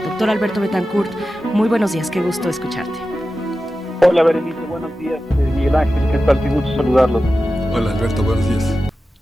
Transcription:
Already playing: F#3 A3 F#4 C#5
0.22 F#3 F#4 B4
0.47 F#3 A4
0.71 F#3 C#4
0.95 F#3 C#4
1.19 F#3 A3 G#4
1.43 F#3 B3 D#4 F#4 B4
2.16 B3 G#4 B4
2.40 B3 F#4
2.64 B3 F#4
2.88 B3 F#4
3.13 B3 D#4 E4
3.36 B3 E4
3.86 D#4
4.09 B3 B4
4.33 B3
4.58 B3 F#4
4.81 B3 F#4
5.06 B3 D#4
5.30 C#2 C#3 E3 G#3 E4 G#4 C#5 E5 G#5, taiko, impact
6.04 G#3 A4
6.26 C#3 G#4, taiko
6.76 C#4
6.99 C#4 F#4
7.23 F#1 F#2 F#3 A3 E4 F#4 C#5 F#5, taiko
7.96 C#4 D#4
8.19 F#3 C#4, taiko
8.69 E4

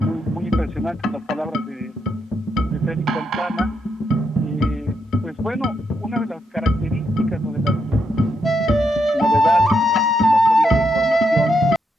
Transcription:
0.00 taiko low-mid, taiko mid, taiko high, high woodblock
0.26 taiko low-mid, taiko mid, taiko high
0.42 taiko high
0.52 taiko, taiko low-mid, taiko high, high woodblock
0.68 taiko low-mid
0.78 taiko low-mid, taiko high
0.94 taiko low-mid
1.03 taiko rim, taiko high, high woodblock
1.29 taiko rim, taiko high
1.45 taiko high
1.55 taiko high, high woodblock
1.81 taiko high
1.96 taiko high
2.06 taiko low-mid, taiko high, high woodblock
2.31 taiko low-mid, taiko high
2.47 taiko high
2.56 taiko, taiko mid, taiko high, high woodblock
2.71 taiko mid
2.82 taiko mid, taiko high
2.97 taiko mid
3.07 taiko rim, taiko high, high woodblock
3.33 taiko rim, taiko high
3.50 taiko high
3.59 taiko, taiko high, high woodblock
3.85 taiko high
4.00 taiko high
4.10 taiko mid, taiko high, high woodblock
4.36 taiko mid, taiko high
4.52 taiko high
4.61 taiko, taiko low-mid, taiko high, high woodblock
4.87 taiko low-mid, taiko high
5.13 taiko low-mid, taiko high, high woodblock
5.39 taiko low-mid, taiko high
5.55 taiko high
5.64 taiko low-mid, taiko high, high woodblock
5.79 taiko low-mid
5.90 taiko low-mid, taiko high
6.05 taiko high
6.16 taiko high, high woodblock
6.57 taiko high
6.66 taiko, taiko low-mid, taiko mid, taiko high, high woodblock
6.81 taiko low-mid, taiko mid
6.91 taiko low-mid, taiko mid, taiko high
7.06 taiko low-mid, taiko mid, taiko high
7.16 taiko low-mid, taiko mid, taiko high, high woodblock
7.31 taiko low-mid, taiko mid
7.44 taiko high
7.56 taiko low-mid, taiko mid, taiko high
7.66 taiko low-mid, taiko mid, taiko high, high woodblock
7.92 taiko, taiko low-mid, taiko mid, taiko high
8.10 taiko high
8.17 taiko low-mid, taiko mid, taiko high, high woodblock
8.43 E5, taiko low-mid, taiko mid, taiko high
8.60 taiko high
8.68 D5, taiko, taiko low-mid, taiko high, high woodblock
8.85 taiko high
8.96 taiko high
9.08 high woodblock
9.19 A5, taiko high, high woodblock
9.34 taiko low-mid, taiko high
9.45 taiko high, high woodblock
9.60 taiko low-mid, taiko high
9.66 D6, high woodblock
9.71 A#5, taiko low-mid, taiko high
9.85 taiko high
9.94 taiko rim, taiko high, high woodblock
10.11 taiko high
10.19 A5, taiko low-mid, taiko high, high woodblock
10.36 taiko high
10.45 taiko high, high woodblock
10.61 E5, taiko high
10.70 taiko, taiko mid, taiko high, high woodblock
10.86 taiko high
10.96 taiko high
11.11 high woodblock
11.21 taiko high, high woodblock
11.37 taiko mid
11.47 F5, taiko high, high woodblock
11.62 taiko mid, taiko high
11.71 E5, taiko mid, taiko high, high woodblock

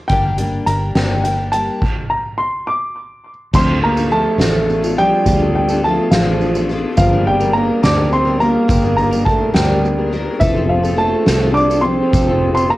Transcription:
0.08 G1 G2 D3 G3 G5, kick, closed hi-hat
0.12 A#3 D4 G4
0.38 G3 A#3 D4 G4, closed hi-hat
0.66 G1 G3 A#3 D4 G4 A#5, closed hi-hat
0.95 G1 G2 D3 G3 A#3 D4 G4, snare, closed hi-hat
1.24 G3 A#3 D4 G5, closed hi-hat
1.28 G4
1.52 A#3 D4 G4 A5, closed hi-hat
1.56 G3
1.81 kick, crash
2.10 A#5
2.38 C6
2.67 D6
3.53 D2 D3 F3 C4 D4 F4 A4 C6, kick, crash, tambourine
3.67 D4 F4 A4
3.82 A#3 A#5, ride
3.97 D4 F4 A4, tambourine
4.10 F3 A3 D4 F4 A4 A5, ride
4.38 A1 D3 F3 D4 F4 A4, snare, ride, tambourine
4.53 D4 F4 A4
4.69 ride, tambourine
4.82 D4 F4 A4, tambourine
4.97 F3 G3 D4 F4 A4 G5, ride
5.26 D2 D3 F3 D4 F4 A4, kick, ride, tambourine
5.42 D4 F4 A4
5.55 G3 G5, ride
5.69 F4 A4, tambourine
5.73 D4
5.84 F3 A3 D4 F4 A5, ride
5.88 A4
6.11 A1 D3 F3 D4 F4 F5, snare, ride, tambourine
6.15 A4
6.27 D4 F4 A4
6.41 ride, tambourine
6.55 F4 A4, tambourine
6.59 D4
6.69 F3 D4 F4 A4, ride, tambourine
6.96 G1 G2 D3 F3 G3 A#3 D4 A#4 F5, kick, ride, tambourine
7.13 G3 A#3 D4 A#4
7.26 G3 G5, ride
7.40 A#3 D4 A#4, tambourine
7.44 G3
7.53 G3 A#3 D4 A#5, ride
7.58 A#4
7.83 D2 G2 D3 G3 A#3 D4 A#4 D6, snare, ride, tambourine
7.97 G3 A#3 D4 A#4
8.11 C4 C6, ride, tambourine
8.25 G3 A#3 D4 A#4
8.40 G3 A#3 D4 A#4 A#5, ride, tambourine
8.68 G1 G2 D3 G3 A#3 D4 A#4, kick, ride, tambourine
8.83 G3 A#3 D4 A#4, tambourine
8.97 A#3 A#5, ride, tambourine
9.11 G3 A#3 D4 A#4, tambourine
9.25 G3 A3 A#3 D4 A#4 A5, kick, ride
9.54 D2 G2 D3 G3 A#3 D4 A#4 G5, snare, ride, tambourine
9.68 G3 A#3 D4 A#4
9.83 ride, tambourine
9.98 G3 A#3 D4 A#4
10.12 G3 A#3 D4 A#4, ride, tambourine
10.39 F1 E3 F3 C4 F4 A4 E5, kick, ride, tambourine
10.55 C4 F4 A4
10.66 F3 F5, ride
10.83 C4 F4 A4, tambourine
10.96 F3 A3 C4 F4 A4 A5, ride
11.26 C2 F3 C4 F4 A4, snare, ride, tambourine
11.40 C4 F4 A4
11.53 D4 D6, ride
11.57 tambourine
11.70 C4 F4 A4, tambourine
11.81 F3 C4 C6, ride, tambourine
11.86 C4 F4 A4
12.13 F1 F3 C4 F4 A4, kick, ride, tambourine
12.27 C4 F4 A4
12.42 ride
12.54 C4 F4 A4 C6, tambourine
12.58 C4
12.69 F3 A#3 C4 F4 A4 A#5, ride

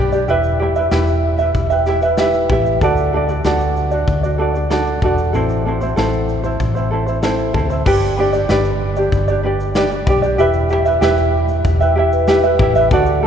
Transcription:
Already playing: B1 D4
0.00 G4 D5
0.12 D4 G4 D5, shaker
0.28 E1 E4 G4 B4 E5, shaker
0.43 shaker
0.60 E4 G4 E5
0.76 E4 B4 E5, shaker
0.91 E1 E4 G4 B4 E5, snare, shaker
1.07 shaker
1.38 B4 E5, shaker
1.42 E4
1.55 E1, kick, shaker
1.70 E4 B4 E5 G5, shaker
1.86 E4 G4 E5, snare, shaker
2.01 B4 E5, shaker
2.06 E4
2.17 E4 G4 B4 E5, snare, shaker
2.33 shaker
2.49 A1 E4 G4 E5, kick
2.66 shaker
2.81 D2 D4 F#4 A4 D5, kick, shaker
2.97 shaker
3.13 D4 F#4 A4 D5
3.29 D4 F#4 D5, shaker
3.44 D2 D4 F#4 A4 D5, snare, shaker
3.60 shaker
3.76 shaker
3.91 D4 F#4 D5, shaker
4.08 D2, kick, shaker
4.23 D4 F#4 D5, shaker
4.38 D4 F#4 A4 D5
4.54 D4 D5, shaker
4.70 D4 F#4 A4 D5, snare, shaker
4.86 shaker
5.02 E1 D4 F#4 A4 D5, kick
5.18 shaker
5.33 A1 C4 E4 A4 C5, shaker
5.49 shaker
5.65 C4 E4 A4 C5
5.81 C4 E4 C5, shaker
5.96 A1 C4 E4 A4 C5, snare, shaker
6.13 shaker
6.29 shaker
6.43 C4 E4 C5, shaker
6.60 A1, kick, shaker
6.75 C4 E4 C5, shaker
6.91 C4 E4 A4 C5
7.06 C4 E4 C5, shaker
7.22 C4 E4 A4 C5, snare, shaker
7.38 shaker
7.53 D2 C4 E4 A4 C5, kick
7.70 C4 E4 C5, shaker
7.86 G1 D4 G4 B4 D5, kick, crash
8.01 shaker
8.17 D4 G4 B4 D5
8.33 D4 G4 D5, shaker
8.49 G1 D4 G4 B4 D5, snare, shaker
8.65 shaker
8.96 D4 G4 D5, shaker
9.12 G1, kick, shaker
9.28 D4 G4 D5, shaker
9.43 D4 G4 B4 D5
9.60 shaker
9.75 D4 G4 B4 D5, snare, shaker
9.91 G4 D5, shaker
9.95 D4
10.06 B1 D4 G4 B4 D5, kick, shaker
10.22 D4 G4 D5, shaker
10.38 E1 E4 G4 B4 E5, shaker
10.53 shaker
10.69 E4 G4, shaker
10.73 E5
10.85 E4 B4 E5, shaker
11.01 E1 E4 G4 B4 E5, snare, shaker
11.17 shaker
11.48 shaker
11.65 E1, kick, shaker
11.79 B4 E5 G5, shaker
11.84 E4
11.95 E4 G4 E5
12.12 B4, shaker
12.28 E4 G4 B4 E5, snare, shaker
12.43 E4 B4 E5, shaker
12.59 A1 E4 G4 E5, kick
12.75 E4 B4 E5, shaker
12.91 D2 D4 F#4 A4 D5, kick, shaker
13.06 shaker
13.23 A4

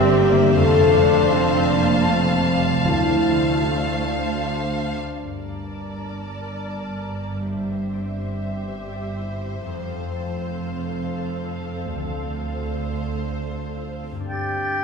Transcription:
Already playing: G1 G2 D3 C4 E4 G4 C5 D5 E5
0.06 D4
0.19 A#3
0.31 D3
0.56 F1 F2 A3 A4 F5 A5
0.82 C3
0.94 D4
1.06 C4
1.31 C4 D4 F4
1.57 C5
1.68 A#3
1.82 F3
2.07 C3 A3 C4
2.46 G3
2.59 C3
2.84 D2 D3 A3 E4 C5
3.13 D4
3.65 D4 F4
3.92 C5
4.46 D4
4.98 D4
5.23 G1 G2 A#4 D5 A5
5.49 A#3
5.74 D5
5.98 A#4
6.23 A5
6.48 A#4
6.72 D5
6.96 A4
7.21 A#3
7.45 G2 G4 C5 E5
7.70 C4
7.94 D5
8.19 C5
8.43 E5
8.68 C5
8.92 D5
9.16 E4
9.41 C4
9.65 F1 F2 A4 F5
9.91 C4
10.16 A4
10.41 C5
10.67 F5
10.92 C5
11.18 A4
11.43 F4
11.69 C4
11.95 D2 D3 C5
12.22 C4
12.48 A4
12.74 C5
12.99 F5
13.25 C5
13.51 A4
13.77 F4
14.03 C4
14.11 G2
14.15 A#3
14.20 D4
14.24 A4
14.29 G4 G5 A6

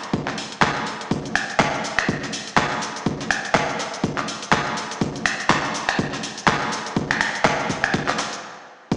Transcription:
0.03 closed hi-hat
0.13 kick, closed hi-hat
0.28 snare, clap
0.38 closed hi-hat, open hi-hat
0.52 closed hi-hat
0.62 kick, snare, clap, closed hi-hat
0.77 closed hi-hat
0.86 closed hi-hat, open hi-hat
1.01 closed hi-hat
1.11 kick, closed hi-hat, cabasa
1.25 closed hi-hat, cabasa
1.35 finger snap, closed hi-hat, open hi-hat, cabasa
1.50 closed hi-hat, cabasa
1.59 kick, snare, clap, closed hi-hat, cabasa
1.74 closed hi-hat, cabasa
1.84 closed hi-hat, open hi-hat, cabasa
1.99 finger snap, snare, closed hi-hat, cabasa
2.09 kick, closed hi-hat, cabasa
2.23 snare, cabasa
2.32 closed hi-hat, open hi-hat, cabasa
2.47 closed hi-hat, cabasa
2.57 kick, snare, clap, open hi-hat, cabasa
2.72 closed hi-hat
2.82 closed hi-hat, open hi-hat, cabasa
2.96 closed hi-hat, cabasa
3.06 kick, closed hi-hat, cabasa
3.21 snare, closed hi-hat, cabasa
3.31 finger snap, closed hi-hat, open hi-hat, cabasa
3.45 closed hi-hat, cabasa
3.55 kick, snare, clap, closed hi-hat, cabasa
3.69 closed hi-hat, cabasa
3.79 snare, closed hi-hat, open hi-hat, cabasa
3.94 closed hi-hat, cabasa
4.04 kick, closed hi-hat, cabasa
4.18 snare, clap, cabasa
4.28 closed hi-hat, open hi-hat, cabasa
4.42 closed hi-hat, cabasa
4.52 kick, snare, clap, closed hi-hat, cabasa
4.67 closed hi-hat
4.77 closed hi-hat, open hi-hat, cabasa
4.91 closed hi-hat, cabasa
5.01 kick, closed hi-hat, cabasa
5.16 closed hi-hat, cabasa
5.26 finger snap, closed hi-hat, open hi-hat, cabasa
5.40 closed hi-hat, cabasa
5.50 kick, snare, clap, closed hi-hat, cabasa
5.64 closed hi-hat, cabasa
5.74 closed hi-hat, open hi-hat, cabasa
5.89 finger snap, snare, closed hi-hat, cabasa
5.99 kick, closed hi-hat, cabasa
6.13 snare, cabasa
6.23 closed hi-hat, open hi-hat, cabasa
6.38 closed hi-hat, cabasa
6.47 kick, snare, clap, open hi-hat, cabasa
6.62 closed hi-hat
6.72 closed hi-hat, open hi-hat, cabasa
6.86 closed hi-hat, cabasa
6.96 kick, closed hi-hat, cabasa
7.11 finger snap, snare, closed hi-hat, cabasa
7.21 finger snap, closed hi-hat, open hi-hat, cabasa
7.35 closed hi-hat, cabasa
7.45 kick, snare, clap, closed hi-hat, cabasa
7.60 closed hi-hat, cabasa
7.69 kick, snare, closed hi-hat, open hi-hat, cabasa
7.84 finger snap, closed hi-hat, cabasa
7.93 kick, snare, closed hi-hat, cabasa
8.08 snare, clap, closed hi-hat, cabasa
8.18 snare, closed hi-hat, open hi-hat, cabasa
8.33 closed hi-hat, cabasa
8.92 kick, closed hi-hat, cabasa

